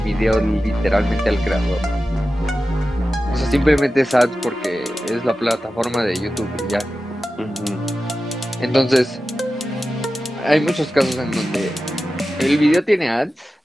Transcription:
Already playing: F1 F3 B3 G#4 B4
0.33 A#1 A#3 F4 D5
1.19 D5
1.84 F5
2.05 G#1 C4 G#4 A#4
2.49 F#5
2.92 A#1 A#3 F4 D#5
3.13 G#5
3.78 F#3 D#4 F4 D#5, closed hi-hat
4.11 closed hi-hat
4.21 closed hi-hat
4.43 closed hi-hat
4.64 D#5, closed hi-hat
4.86 closed hi-hat
4.97 closed hi-hat
5.08 closed hi-hat
5.29 D5
5.51 F2 B2 G#3, closed hi-hat
5.84 closed hi-hat
5.94 A#4, closed hi-hat
6.16 closed hi-hat
6.37 closed hi-hat
6.59 B4, closed hi-hat
6.70 closed hi-hat
6.80 closed hi-hat
7.23 A#2 F3 D4 F5, closed hi-hat
7.56 closed hi-hat
7.67 closed hi-hat
7.88 closed hi-hat
8.10 F5, closed hi-hat
8.31 closed hi-hat
8.42 closed hi-hat
8.53 closed hi-hat
8.74 D#5
8.96 C3 G#3 A#3, closed hi-hat
9.29 closed hi-hat
9.39 C5, closed hi-hat
9.61 closed hi-hat
9.82 closed hi-hat
10.04 A#4, closed hi-hat
10.15 closed hi-hat
10.26 closed hi-hat
10.69 F#2 D#3 F3 D#5, snare, closed hi-hat, riser
11.01 snare, closed hi-hat
11.12 closed hi-hat
11.33 snare, open hi-hat
11.55 D#5, snare, closed hi-hat
11.77 closed hi-hat
11.88 closed hi-hat
11.98 closed hi-hat
12.20 D5, snare, open hi-hat
12.41 F2 B2 G#3, snare, closed hi-hat
12.74 closed hi-hat

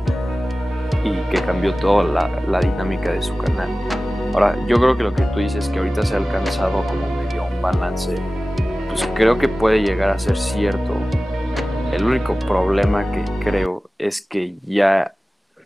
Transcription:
Already playing: F#3 E4 A#4 D#5
0.05 B1 B2 B3 D#4 A#4 C#5, kick, closed hi-hat
0.10 D#5
0.29 D#4
0.50 A#4, closed hi-hat
0.71 D#4
0.92 A#1 C#5, kick, closed hi-hat
1.15 A#4
1.33 C#3 B3 A#4, clap, closed hi-hat
1.38 C#5 F#5
1.56 D#4
1.78 A#4, closed hi-hat
1.98 D#4
2.20 C#5, closed hi-hat
2.41 A#4
2.61 G#1 G#3 B3 D#4 F#4 A#4 A#5, kick, closed hi-hat
2.65 B4 F#5
2.84 B3
3.05 F#4, closed hi-hat
3.26 B3
3.46 F#1 A#4, kick, closed hi-hat
3.68 F#4
3.89 G#3 D#4 A#4, clap, closed hi-hat
3.93 B3 D#5
4.11 B3
4.33 F#4, closed hi-hat
4.54 B3
4.75 B1 A#4, kick, closed hi-hat
4.97 F#4
5.16 C#2 C#3 B3 C#4 F4 B4 D5, kick, closed hi-hat
5.20 D5 F5
5.40 F4
5.61 B4, closed hi-hat
5.82 F4
6.02 B1 D5, kick, closed hi-hat
6.25 B4
6.43 C#3 C#4 B4 D5, closed hi-hat
6.47 F5, clap
6.67 F4
6.88 B4, closed hi-hat
7.09 F4
7.30 D5, closed hi-hat
7.51 B4
7.70 F#1 F#3 C#4 E4 G#4 A#4, kick, closed hi-hat
7.75 A#4 D#5
7.93 E4
8.15 A#4, closed hi-hat
8.36 E4
8.58 E1 D#5, kick, closed hi-hat
8.79 A#4
8.98 F#3 C#4 E4 G#4, closed hi-hat
9.03 A#4 F#5, clap
9.22 E4
9.43 A#4, closed hi-hat
9.64 E4
9.85 A#1 D#5, closed hi-hat
10.07 A#4
10.26 B1 B2 B3 D#4 A#4, kick, closed hi-hat
10.30 C#5 D#5
10.49 D#4
10.70 A#4, closed hi-hat
10.91 D#4
11.12 A#1 C#5, kick, closed hi-hat
11.34 A#4
11.54 C#3 B3 A#4, clap, closed hi-hat
11.58 C#5 D#5
11.77 D#4
11.99 A#4, closed hi-hat
12.20 D#4
12.41 C#5, closed hi-hat
12.62 A#4
12.81 G#1 G#3 B3 D#4 F#4 A#4 A#5, kick, closed hi-hat
12.85 B4 F5
12.93 F#5
13.06 B3
13.26 F#4, closed hi-hat
13.48 B3

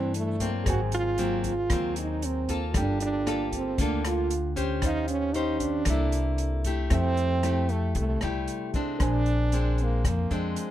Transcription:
Already playing: G2 E3 A3 C4 D4 E4 C5 D5 A5
0.14 A3, closed hi-hat
0.40 F#3 A#3 C4, kick, closed hi-hat
0.64 G#1 G#2 G#4 A#4 C5, kick, cross-stick, closed hi-hat
0.69 F#4 G#5
0.92 F4, closed hi-hat
1.18 F#3 A#3 C4, closed hi-hat
1.44 F4, kick, closed hi-hat
1.70 D#2 D#3 F#3 A#3 C4, kick, cross-stick, closed hi-hat
1.96 D#4, closed hi-hat
2.22 C4, closed hi-hat
2.48 A#3 F4 A4, kick, closed hi-hat
2.72 G1 G3 F4 A4, kick, cross-stick, closed hi-hat
2.77 D4 G5
3.00 D4, closed hi-hat
3.26 A#3 F4 A4, cross-stick, closed hi-hat
3.52 C4, kick, closed hi-hat
3.78 D2 D3 A#3 D4 F4 A4, kick, closed hi-hat
4.05 F4, cross-stick, closed hi-hat
4.30 closed hi-hat
4.56 C#4 G4 C5, kick, closed hi-hat
4.81 D#2 D#3 C#4 D#4 G4 C5, kick, cross-stick, closed hi-hat
4.87 F5
5.08 C#4, closed hi-hat
5.34 C#4 D#4 G4 C5, closed hi-hat
5.60 D4, kick, closed hi-hat
5.84 C2 D4 A4, kick, cross-stick, closed hi-hat
5.89 C3 A#3 E4 A4 E5
6.12 closed hi-hat
6.38 closed hi-hat
6.64 A3 E4 G4, kick, closed hi-hat
6.90 F2 F3 C4 A4 E5, kick, cross-stick, closed hi-hat
6.95 G5
7.17 closed hi-hat
7.43 A3 E4 G4, cross-stick, closed hi-hat
7.69 A3, closed hi-hat
7.95 C2 C3 A3, kick, closed hi-hat
8.21 C2 G3 A3 E4 G4, cross-stick, closed hi-hat
8.48 closed hi-hat
8.74 G#3 C4 D4, kick, closed hi-hat
8.97 A#1 D4 A#4, kick, cross-stick, closed hi-hat
9.01 A#2 D4 C5 G#5
9.26 closed hi-hat
9.52 G#3 C4 D4, closed hi-hat
9.78 closed hi-hat
9.82 A#3
10.04 F2 F3 A#3, kick, cross-stick, closed hi-hat
10.31 F2 G#3 C4 D4, closed hi-hat
10.56 closed hi-hat

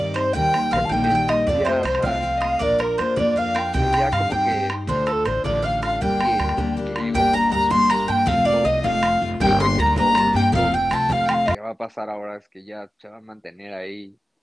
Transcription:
Already playing: G2 D#3 G3 C4 D5
0.00 D#4
0.11 C5 D5
0.15 G3 C4 D#4 C5, bodhran
0.33 D#2 D#3 G3 A#3 D#4 G5, bodhran
0.53 G3 A#3 D#4, bodhran
0.71 A#1 D#3 G3 A#3 D#4 F5, bodhran
0.85 A5
0.89 A#1 G3 A#3 D#4 G5, bodhran
0.94 D#3
1.04 G5
1.09 D#3 G3 A#3 D#4, bodhran
1.15 G5
1.28 G3 A#3 D#4 D#5, bodhran
1.47 F2 F3 A3 C4 F4 D5, bodhran
1.65 A3 F4 C5, bodhran
1.69 C4
1.83 C2 F3 C4 C5, bodhran
1.88 A3
1.95 bodhran
2.02 C2 A3 C4 F4 F5 G5, bodhran
2.07 F3 F5
2.20 F3 C4 F5 G5, bodhran
2.24 A3 F4
2.37 D#5
2.42 A3 C4 F4 F5, bodhran
2.59 A#1 A#3 D4 F4 A#4 D5, bodhran
2.79 D4 F4 A#4, bodhran
2.97 F2 A#3 D4 F4 A#4 C5, bodhran
3.16 F2 A#3 D4 F4 A#4 D5, bodhran
3.36 A#3 D4 F4 A#4 F5, bodhran
3.54 D4 F4 A#4 G5, bodhran
3.59 G5
3.73 C2 C4 D#4 G4 C5 G5, bodhran
3.93 D#4 G4 C5 G5, bodhran
4.11 G2 C4 D#4 G4 C5 F5, bodhran
4.30 G2 C4 D#4 G4 C5 G5, bodhran
4.49 C4 D#4 G4 C5, bodhran
4.69 D#4 C5, bodhran
4.87 D2 A2 D3 D4 F4 A4 C5, bodhran
5.06 D3 D4 F4 A4 C5, bodhran
5.12 A4
5.25 A1 D3 D4 F4 A4 C5, bodhran
5.44 A1 D2 A2 D3 D4 F4 A4 D5, bodhran
5.62 D3 D4 F4 A4 F5, bodhran
5.82 D3 D4 F4 A4 F5, bodhran
6.01 G1 G3 A#3 D4 G4 G5, bodhran
6.19 A#3 D4 G4, bodhran
6.38 D2 G3 A#3 D4 G4, bodhran
6.49 bodhran
6.57 D2 G3 A#3 D4 G4, bodhran
6.77 G3 A#3 D4 G4, bodhran
6.96 A#3 D4 G4, bodhran
7.14 G1 G3 A#3 D4 G4 G5, bodhran
7.33 A#3 D4 A#5, bodhran
7.51 D2 G3 A#3 D4 G4 A#5
7.70 G1 G3 A#3 D4 G4 C6, bodhran
7.89 G3 A#3 D4 G4 A#5, bodhran
8.08 G2 A#3 D4 G4 G5 A5
8.26 F1 F3 A3 C4 F4 F5, bodhran
8.45 A3 C4 F4 D5, bodhran
8.64 C2 F3 A3 C4 F4 D#5
8.83 F1 F3 A3 C4 F4 F5, bodhran
9.02 F3 A3 C4 F4, bodhran
9.21 F1 A3 C4 F4
9.40 G1 G3 A#3 D4 G4 G5, bodhran
9.60 A#3 D4 G4 C6
9.78 D2 G3 A#3 D4 G4 A#5
9.96 G1 G3 A#3 D4 G4 A#5, bodhran
10.15 G3 A#3 D4 G4 A5, bodhran
10.33 G2 A#3 D4 G4 G5
10.52 F1 F3 A3 C4 F4 F5, bodhran
10.72 A3 C4 F4 G5, bodhran
10.90 C2 F3 A3 C4 F4 A5, bodhran
11.09 F1 F3 A3 C4 F4 F5, bodhran
11.13 F5
11.26 F3 A3 C4 G5, bodhran
11.30 F4 F5 G5
11.34 F5
11.45 F2 A3 F4 D#5 F5, bodhran
11.50 C4 F5

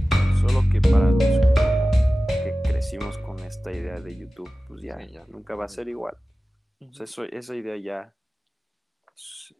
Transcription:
0.11 F#1, cross-stick, closed hi-hat
0.48 closed hi-hat
0.84 A#1 G#3 C4 C#4 A#4, kick, closed hi-hat
1.20 C#5, closed hi-hat
1.43 kick
1.56 G#1 D#5, cross-stick, closed hi-hat
1.93 kick, closed hi-hat
2.28 F1 C#5, closed hi-hat
2.65 kick, closed hi-hat
2.87 muted fingered electric bass stroke
3.00 G#1, cross-stick, closed hi-hat
3.38 closed hi-hat
3.73 A#1 G#3 C#4 C5, kick, closed hi-hat
3.96 closed hi-hat
4.10 closed hi-hat
4.31 closed hi-hat
4.45 C2, cross-stick, closed hi-hat
4.82 kick, closed hi-hat
5.18 G#1, closed hi-hat
5.54 A#1, kick, closed hi-hat
5.90 G#1, cross-stick, closed hi-hat
6.13 kick
6.28 closed hi-hat

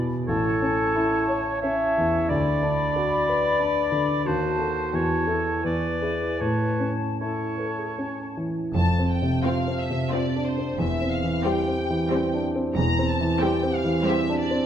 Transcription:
Already playing: E2 B2 B3 E4 D5
0.26 A1 A4 C#5 A5
0.62 C#4
0.95 E4
1.28 C#5
1.61 C#4 C#5 E5 A5
1.98 E2
2.29 D2 D5 B5
2.63 D4
2.96 F#4
3.29 B4
3.60 D4
3.92 D3
4.25 D#2 F#4 C5 A5
4.59 F#4 A4
4.92 E2 C#5 A5
5.27 E4 A4
5.63 E2 B4 D5 G#5
6.02 E4 G#4
6.39 A2 B4 C#5 A5
6.80 C#4
7.20 E4 A4 C#5 A5
7.58 A4 B4
7.67 A4
7.78 G#4
7.88 A4
7.98 C#4
8.37 E3
8.75 F1 F2 A5
8.99 C4
9.11 G5
9.22 C3
9.45 C4 F4 C5 F5
9.68 C4
9.80 E5
9.91 C3
10.12 C4 F4 C5 D5
10.36 D4
10.47 C5
10.58 C4
10.78 E1 E2 E5
11.01 C4
11.13 F5
11.24 E3
11.44 G3 C4 G4 C5 G5
11.68 C4
11.90 E3
12.11 G3 C4 G4 C5
12.34 D4
12.55 C4
12.75 E1 E2 A#5
12.99 C4
13.09 A5
13.21 E3
13.41 G3 C4 G4 C5 G5
13.63 C4
13.75 F5
13.84 E3
14.06 G3 C4 G4 C5 E5
14.29 D4
14.39 D5
14.51 C4

